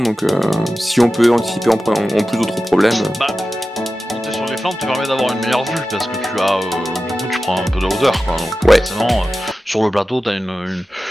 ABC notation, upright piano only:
X:1
M:4/4
L:1/16
Q:"Swing 16ths" 1/4=126
K:F#m
V:1 name="Upright piano"
z2 [F,FAce]2 [F,FAce]2 z2 [F,FAcf] z2 [F,FAce] [F,FAcf]2 z [F,FAce] | z2 [F,FAce]2 [F,FAce]2 z2 [F,FAcf] z2 [F,FAce] [FAcf]2 z [A,EAce] | z2 [A,EAce]2 [A,EAce]2 z2 [A,EAcf] z2 [A,EAce] [A,EAcf]2 z [EAce] | z2 [B,FAB^d]2 [B,FABd]2 z2 [B,FABf] z [B,FABd] [B,FABf]2 z2 [F,FABc] |
z2 [F,FAce]2 [F,Ae]2 z2 [F,FAcf] z2 [F,FAce] z3 [F,FAce] |]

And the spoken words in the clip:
Donc euh, si on peut anticiper en, plus d'autres problèmes. Bah tu, tu monter sur les flancs te permet d'avoir une meilleure vue parce que tu as... euh, du coup tu prends un peu de hauteur quoi, donc Ouais. forcément euh, sur le plateau t'as une, une,